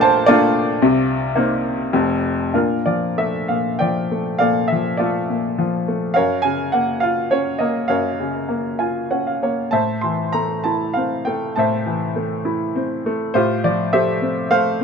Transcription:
Already playing: A#1 A#2 A3 A#3 D4 F4 A#4 D5 G5
0.01 C5 A5
0.26 A3 A#3 D4 F4 D5
0.82 C2 C3
1.36 A#3 C4 D#4
1.93 F1 F2
2.54 A#2 D4 F4 A#4
2.86 F3 D5
3.18 A3 E5
3.48 A#2 F5
3.79 F3 D5 G5
4.12 A3
4.38 A#2 A4 D5 F5
4.68 E5
4.72 F3
4.97 A3 F4 A4 D5
5.30 A#2
5.58 F3
5.88 A3
6.14 F#2 A#4 C#5 F5
6.42 C#3 G#5
6.72 A#3 F#5
7.00 F4 F5
7.31 C#4 C#5
7.59 A#3 D#5
7.88 F#2 A#4 C#5 F5
8.20 C#3
8.49 A#3
8.79 F4 G#5
9.11 C#4 F#5
9.27 F5
9.43 A#3 C#5
9.71 A2 C5 E5 A5
10.01 E3 C6
10.33 A3 A#5
10.64 E4 A5
10.94 C4 F5
11.25 A3 G5
11.56 A2 C5 E5 A5
11.86 E3
12.16 A3
12.45 E4
12.76 C4
13.06 A3
13.34 A2 F4 G4 C5
13.64 F3 D5
13.93 A3 G4 C5 E5
14.22 C4
14.51 A3 C5 F5

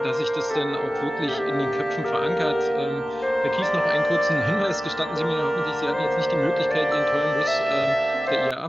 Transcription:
Already playing: D2 D3 A#3 G4 A#4 E5 A5
0.50 C4 G4 A4
0.54 G5
1.28 G4 E5
1.34 G4 A4
2.05 A#4
3.22 C5
3.62 D5
5.16 A#4
5.94 C5
6.71 D5
6.92 E6
7.48 E5
7.71 E6
8.14 C4
8.27 C5

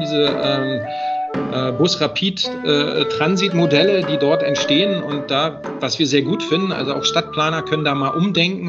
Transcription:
Already playing: E4 E5
0.27 D4 D5, darbuka tek, frame drum
0.34 E5
0.43 D4 D5
0.84 F#5
1.28 A4
1.34 D2 G3 G4, frame drum, darbuka dum
2.43 B3 B4 C5, darbuka ka
2.95 A3 A#4
2.99 A4
3.48 C#4 C#5 D5, darbuka ka
3.58 C#4
3.64 C#4
3.71 C#4
3.79 C#4
3.87 C#4
4.01 C#4 C#5, darbuka tek, frame drum
4.56 D4 C#5, darbuka tek, frame drum
4.67 D5
5.11 D2, darbuka tek, frame drum
5.64 darbuka tek, frame drum
6.19 E4, darbuka ka
6.47 F#4
6.72 D2 A4, frame drum
6.79 G4
6.88 A4 A#4
7.27 G4
7.53 F#4
7.80 G4 A4
8.33 A4

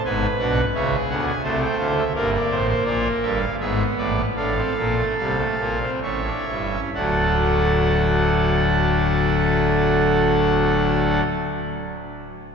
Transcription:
0.04 G#1 G#2 B3 B4 G#5
0.39 B1 B2 D4 F#5
0.74 C#2 C#3 C#4 G#4 E5
1.09 D2 D3 B3 F#5
1.26 G#5
1.43 C2 C3 A3 C5 A5
1.61 G5
1.78 D2 D3 F5
1.98 E5
2.15 G1 G2 A#3 A#4 D5
2.33 D5
2.50 A1 A2 C5
2.68 C5
2.85 A#1 A#2 A#4 D5
3.22 G1 G2 A4 E5
3.39 F5
3.59 G#1 G#2 B3 G#4 E5
3.97 A1 A2 B4 D5
4.36 A1 A2 D4 A4 F5
4.57 C4
4.77 A#1 A#2 A#3
4.97 A3
5.18 C2 C3 G3 F5
5.38 A3
5.58 A#1 A#2 A#3
5.81 C4
6.02 A1 A2 C#4 C#5 E5
6.25 D4
6.48 G1 G2 E4
6.70 C#4
6.94 D1 D2 F#3 A3 D4 A4 F#5

